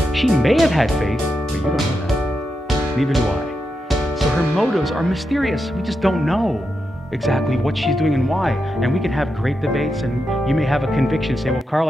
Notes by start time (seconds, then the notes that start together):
Already playing: D3 D4 F#4
0.00 D2 A4 D5
0.28 D2 D4 F#4 A4 D5, closed hi-hat
0.58 D2, snare, clap, closed hi-hat
0.89 D2 D4 F#4 A4 D5, kick, closed hi-hat
1.19 D2 D4 F#4 A4 D5, closed hi-hat
1.49 D2, closed hi-hat
1.64 D4 F#4 A4 D5
1.79 F#2, snare, clap, closed hi-hat
2.08 C2 D4 F#4 A4 D5, kick, closed hi-hat
2.69 D2 D4 F#4 A4, kick, snare, crash
3.14 D2 D4 F#4 A4 D5, kick, snare
3.90 D2 D4 F#4 A4 D5, kick, snare
4.20 D2 D4 F#4 A4 D5, kick, snare, crash
4.81 D#2 G3 A#3 D#4 A#4
5.12 D#2
5.42 D#2 A3 A4
5.72 D#2
6.03 D#2 A#3 A#4
6.33 D#2
6.63 G2
6.94 F1
7.23 G1 A3 A#3 D4 F4 D5
7.55 G1
7.83 G1 F4 F5
8.16 G1
8.44 G1 G4 G5
8.75 G1 A3 A#3 F4
9.06 C2
9.36 G1
9.65 A1 G3 A3 C4 F4 C5
9.96 A1
10.27 A1 G3 G4
10.57 A1
10.87 A1 A3 A4
11.17 A1
11.47 D2 C4 C5